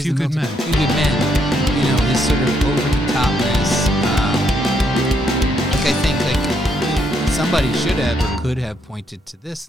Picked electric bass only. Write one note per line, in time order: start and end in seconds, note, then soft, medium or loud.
0.73 0.87 G1 loud
0.89 1.03 G1 loud
1.04 1.19 F2 medium
1.20 1.34 G1 medium
1.35 1.50 G2 medium
1.52 1.66 F1 loud
1.67 1.81 G1 loud
1.82 1.96 G1 medium
1.98 2.12 D2 medium
2.13 2.28 D2 loud
2.30 2.44 D2 medium
2.45 2.59 D2 medium
2.61 2.75 D2 medium
2.77 2.91 D2 medium
2.93 3.07 A1 loud
3.08 3.22 D2 medium
3.24 3.38 G1 loud
3.38 3.53 G1 medium
3.54 3.69 F2 medium
3.69 3.84 G1 medium
3.86 4.00 G2 loud
4.01 4.15 F1 loud
4.17 4.31 G1 loud
4.33 4.47 G1 medium
4.48 4.62 C2 loud
4.64 4.78 C2 loud
4.80 4.93 C2 loud
4.95 5.09 C2 medium
5.11 5.25 C2 medium
5.25 5.39 C2 medium
5.42 5.55 G1 loud
5.57 5.70 F#1 medium
5.73 5.86 G1 loud
5.88 6.01 G1 medium
6.03 6.17 G1 medium
6.18 6.32 G1 medium
6.34 6.48 F2 medium
6.49 6.63 G1 medium
6.65 6.79 G1 loud
6.79 6.93 D#2 medium
6.96 7.10 D2 loud
7.11 7.24 D2 medium
7.27 7.41 D2 medium
7.42 7.56 D2 medium
7.58 7.85 D2 medium
7.89 8.03 A2 medium
8.04 8.18 D2 medium
8.20 8.35 G1 loud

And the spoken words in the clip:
Few Good military- Men. Few Good Men. Yeah. You know his sort of over the topness. Um, like I think like somebody should have or could have pointed to this